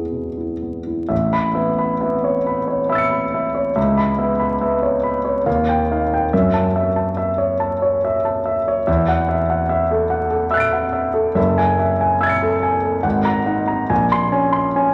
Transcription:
Already playing: E2 B3 E4 G#4
0.11 B2
0.37 E4
0.62 B3
0.87 E4
1.09 A1 E5
1.33 B5
1.55 B3 E5
1.78 B5
2.00 B3 E5
2.24 C#5
2.47 B5
2.68 C#5
2.89 E5 B5 E6
2.95 A6 C#7
3.10 B5
3.34 E5
3.55 C#5
3.76 C#2 E5
3.97 B5
4.18 B3 E5
4.39 B5
4.61 B3 E5
4.82 C#5
5.03 B5
5.25 C#5
5.46 D#2 F5
5.69 G5
5.91 D#4 F5
6.14 G5
6.33 F#2 E5
6.54 A5
6.76 E5
6.96 A5
7.17 E5
7.38 C#5
7.60 A5
7.82 C#5
8.05 E5
8.25 A5
8.45 E5
8.68 C#5
8.87 E2 E5
9.08 F#5
9.29 E5
9.50 F#5
9.69 E5
9.91 A4
10.10 F#5
10.31 A4
10.51 E5 E6 F#6
10.57 A6 D7
10.73 F#5
10.93 E5
11.14 A4
11.35 F#1 E5
11.58 G#5
11.79 E5
12.01 G#5
12.21 E5 E6 G#6
12.26 A6 C#7
12.42 A4
12.63 G#5
12.83 A4
13.03 G#1 F#5
13.25 A#5
13.46 D#4 F#5
13.68 A#5
13.89 A#1 G#5
14.12 C6
14.32 C#4 G#5
14.53 C6
14.76 C#4 G#5

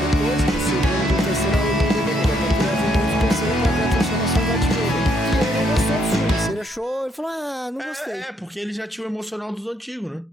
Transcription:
Already playing: D2 D3 A3 D4 F#4 F#5
0.13 D2, kick, open hi-hat
0.30 D2
0.39 kick
0.48 D2 B3 B4, snare, open hi-hat
0.66 C2 D3 A3 D4, snare
0.83 C#2 A2 E3 A3 C#4 C#5, kick, crash, splash
1.01 C#2 E4 E5
1.10 kick
1.18 C#2 F#4 F#5, snare, open hi-hat
1.37 C#2
1.53 C#2 E4 E5, kick, open hi-hat
1.71 C#2
1.80 kick
1.89 C#2, snare, open hi-hat
2.06 A2 C#3 E3 A3 E4 E5
2.23 C#2 A2 E3 A3 E4 E5, kick, open hi-hat
2.50 kick
2.60 C#2 C#4 C#5, snare, open hi-hat
2.78 C#2
2.94 C#2, kick, open hi-hat
3.12 C#2
3.21 kick
3.29 D#2 B3 B4, snare, open hi-hat
3.47 E1 E2 B2 E3
3.65 E1 C#4 C#5, kick, open hi-hat
3.83 E1
3.91 kick
4.00 E1 F#4 F#5, snare, open hi-hat
4.19 E1
4.35 E1 E4 E5, kick, open hi-hat
4.53 E1 D4 D5
4.62 kick
4.70 E1 E2 B2 E3, snare, open hi-hat
4.89 B1 C#4 C#5
5.05 A1 A2 E3 A3, kick, open hi-hat
5.32 C#4 C#5, kick
5.41 A1 B3 B4, snare, open hi-hat
5.59 A1 A3 A4
5.76 A1, kick, snare
5.93 A1
6.12 A1, snare
6.29 A1 A2 E3 A3 E4, kick, crash

